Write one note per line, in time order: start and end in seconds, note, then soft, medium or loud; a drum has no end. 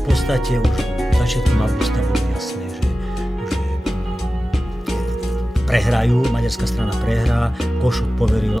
0.00 0.12 B3 medium
0.00 0.11 D#4 medium
0.00 0.13 D#4 medium
0.00 0.10 F4 medium
0.00 0.13 G#4 medium
0.09 1.43 D#1 loud
0.09 0.64 D#3 medium
0.09 0.65 A#3 medium
0.09 1.24 C#4 medium
0.09 0.64 C#4 medium
0.09 1.25 F4 medium
0.09 1.25 F#4 medium
0.09 0.63 F#4 medium
0.09 0.19 A4 medium
0.09 0.75 A#4 loud
0.09 kick loud
0.09 closed hi-hat medium
0.09 shaker medium
0.18 1.29 A#4 medium
0.30 shaker medium
0.44 closed hi-hat medium
0.44 shaker medium
0.64 1.00 A#3 soft
0.64 0.98 C#4 medium
0.64 0.97 F#4 medium
0.64 kick loud
0.64 cross-stick loud
0.64 shaker soft
0.78 1.14 C#5 loud
0.78 cross-stick medium
0.78 closed hi-hat medium
0.78 shaker medium
0.98 1.45 D#3 medium
0.98 1.46 C#4 medium
0.98 1.46 F#4 medium
0.98 shaker medium
1.12 2.12 B4 medium
1.12 kick medium
1.12 closed hi-hat medium
1.12 shaker medium
1.34 shaker medium
1.45 1.74 B1 loud
1.45 1.80 B2 medium
1.45 1.78 D#3 medium
1.45 1.75 C#4 medium
1.45 1.80 C#4 medium
1.45 1.76 D#4 medium
1.45 1.76 F#4 medium
1.45 1.76 A#4 medium
1.45 kick medium
1.45 closed hi-hat medium
1.45 shaker medium
1.68 shaker medium
1.79 2.35 A#1 medium
1.79 2.35 D#3 medium
1.79 2.69 B3 medium
1.79 2.67 C#4 medium
1.79 2.32 C#4 medium
1.79 2.68 D#4 medium
1.79 2.68 F#4 medium
1.79 cross-stick medium
1.79 closed hi-hat medium
1.79 shaker medium
2.02 shaker soft
2.15 cross-stick medium
2.15 closed hi-hat medium
2.15 shaker medium
2.33 2.81 D#3 medium
2.33 2.81 A#3 medium
2.33 2.82 C#4 medium
2.33 shaker soft
2.49 closed hi-hat medium
2.49 shaker medium
2.69 shaker medium
2.82 3.38 F#1 medium
2.82 3.14 F#3 medium
2.82 3.16 A#3 medium
2.82 3.16 F4 medium
2.82 3.17 G#4 medium
2.82 kick loud
2.82 closed hi-hat medium
3.03 3.16 G#4 medium
3.15 3.84 F#3 medium
3.15 3.85 A#3 medium
3.15 3.85 F4 medium
3.15 3.86 G#4 medium
3.15 closed hi-hat soft
3.38 3.51 A#4 medium
3.51 3.79 C#2 medium
3.51 3.71 A#4 medium
3.51 cross-stick medium
3.51 closed hi-hat medium
3.84 4.13 F#1 medium
3.84 4.52 F#3 medium
3.84 4.54 A#3 medium
3.84 4.55 G#4 medium
3.84 cross-stick medium
3.84 closed hi-hat soft
4.06 4.21 G#4 medium
4.19 4.47 A#1 medium
4.19 4.52 F#4 medium
4.19 closed hi-hat soft
4.53 4.81 F1 medium
4.53 4.85 F#3 medium
4.53 4.87 A#3 medium
4.53 4.88 F4 medium
4.53 4.74 G#4 medium
4.53 4.89 G#4 medium
4.53 kick medium
4.53 cross-stick medium
4.53 closed hi-hat soft
4.86 5.15 A#1 medium
4.86 5.18 F#3 medium
4.86 5.19 A#3 medium
4.86 5.21 F4 medium
4.86 5.22 G#4 medium
4.86 5.39 A#4 medium
4.86 cross-stick medium
4.86 closed hi-hat medium
5.20 5.49 A#1 medium
5.20 5.54 F#3 medium
5.20 5.55 A#3 medium
5.20 5.56 F4 medium
5.20 5.56 G#4 medium
5.20 closed hi-hat soft
5.55 6.11 B1 loud
5.55 5.89 B2 medium
5.55 5.88 F#3 medium
5.55 5.89 A#3 medium
5.55 5.90 D#4 medium
5.55 kick loud
5.55 closed hi-hat medium
5.77 5.89 G#4 medium
5.90 6.57 F#3 medium
5.90 6.58 A#3 medium
5.90 6.59 D#4 medium
5.90 closed hi-hat soft
6.09 6.22 A#4 medium
6.23 6.52 A#1 medium
6.23 6.43 A#4 medium
6.23 cross-stick medium
6.23 closed hi-hat medium
6.58 6.85 A#1 medium
6.58 7.26 F#3 medium
6.58 7.26 A#3 medium
6.58 7.27 D#4 medium
6.58 closed hi-hat soft
6.79 6.91 G#4 medium
6.92 7.19 B1 medium
6.92 7.25 F#4 medium
6.92 closed hi-hat medium
7.24 7.53 C#2 loud
7.24 7.58 B2 medium
7.24 7.59 F#3 medium
7.24 7.60 A#3 medium
7.24 7.45 G#4 medium
7.24 kick medium
7.24 cross-stick medium
7.24 closed hi-hat soft
7.28 7.61 D#4 medium
7.59 7.87 D#2 medium
7.59 7.91 B2 medium
7.59 7.93 F#3 medium
7.59 7.94 A#3 medium
7.59 7.95 D#4 medium
7.59 8.11 A#4 medium
7.59 cross-stick medium
7.59 closed hi-hat medium
7.92 8.30 B1 medium
7.92 8.27 B2 medium
7.92 8.27 F#3 medium
7.92 8.28 A#3 medium
7.92 8.29 D#4 medium
7.92 closed hi-hat soft
8.27 8.58 A1 loud
8.27 8.58 A2 medium
8.27 8.58 F#3 medium
8.27 8.58 B3 medium
8.27 8.58 C#4 medium
8.27 kick medium
8.27 closed hi-hat medium
8.49 8.58 G#4 medium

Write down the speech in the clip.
podstate už začiatkom augusta bolo jasné, že, že mm, e, prehrajú, maďarská strana prehrá, Košut poveril